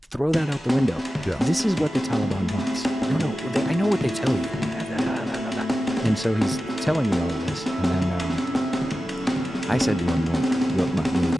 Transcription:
0.33 A3 E4 F#4 G#4 E5, kick, ride
0.52 ride
0.69 snare, ride
0.79 kick
0.88 ride
0.98 snare
1.05 ride
1.15 kick
1.23 ride
1.32 ride
1.41 snare, ride
1.59 snare, ride
1.68 snare
1.77 kick, ride
1.86 ride
1.95 snare, ride
2.13 snare, ride
2.23 kick
2.31 kick, ride
2.48 ride
2.58 snare
2.67 snare, ride
2.76 ride
2.85 snare, ride
3.02 snare, ride
3.11 kick
3.20 A4, kick, ride
3.38 ride
3.56 snare, ride
3.66 kick
3.73 ride
3.83 snare
3.92 ride
4.01 kick
4.09 ride
4.18 ride
4.26 snare, ride
4.44 ride
4.54 kick
4.62 kick, ride
4.72 ride
4.80 ride
4.98 snare, ride
5.07 kick
5.16 ride
5.26 snare
5.34 ride
5.51 snare, ride
5.61 ride
5.69 snare, ride
5.87 snare, ride
5.97 snare, ride
6.05 F#3 B3 C#4, kick, ride
6.24 ride
6.41 snare, ride
6.51 kick
6.59 ride
6.69 snare
6.78 ride
6.87 kick
6.95 ride
7.05 ride
7.12 snare, ride
7.29 snare, ride
7.39 snare
7.48 kick, ride
7.58 ride
7.66 snare, ride
7.84 snare, ride
7.94 kick
8.02 kick, ride
8.20 ride
8.29 snare
8.38 snare, ride
8.47 ride
8.55 snare, ride
8.73 snare, ride
8.82 kick
8.90 E4, kick, ride
9.09 ride
9.27 snare, ride
9.36 kick
9.45 ride
9.54 snare
9.63 ride
9.72 kick
9.80 snare, ride
9.90 kick
9.99 ride
10.08 snare, ride
10.17 kick
10.26 ride
10.34 snare, ride
10.43 snare, ride
10.51 snare, ride
10.61 snare, ride
10.69 kick, ride
10.78 snare, ride
10.87 kick
10.97 kick, ride
11.05 snare, ride
11.15 snare, ride
11.22 snare, ride
11.32 snare, ride

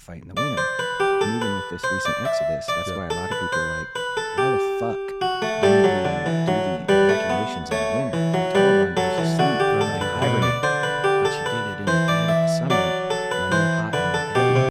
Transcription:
0.37 D5
0.57 C5
0.79 B4
1.00 G4
1.21 A4
1.42 B4
1.84 C5
2.05 D5
2.25 E5
2.68 D5
3.10 A4
3.32 B4
3.52 C5
3.96 B4
4.17 A4
4.38 G4
5.21 F#4
5.42 A3
5.63 G3 A4
5.84 F#3
6.05 D3
6.26 E3
6.48 F#3
6.89 G3 B4
7.09 A3
7.30 B3
7.71 A3 C#5
8.13 E3
8.34 F#3
8.55 G3 B4
8.97 F#3 A4
9.18 E3
9.39 D3 F#4
9.60 G4
9.81 A4
10.01 B4
10.22 B2 B4
10.42 D5
10.63 D3 C5
10.83 B4
11.04 G4
11.25 A4
11.46 B4
11.87 E3 C5
12.08 D5
12.28 E5
12.70 F#3 D5
13.10 A4
13.31 B4
13.52 E3 C5
13.93 D3 B4
14.14 A4
14.35 B2 G4
14.56 C3

